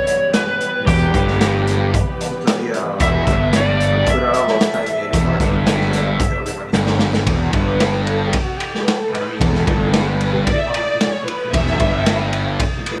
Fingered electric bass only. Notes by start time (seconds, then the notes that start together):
0.87 E1
1.14 G1
3.00 E1
3.27 G1
5.13 E1
5.40 G1
6.73 G1
7.27 E1
7.54 G1
9.41 E1
9.67 G1
11.54 E1
11.80 G1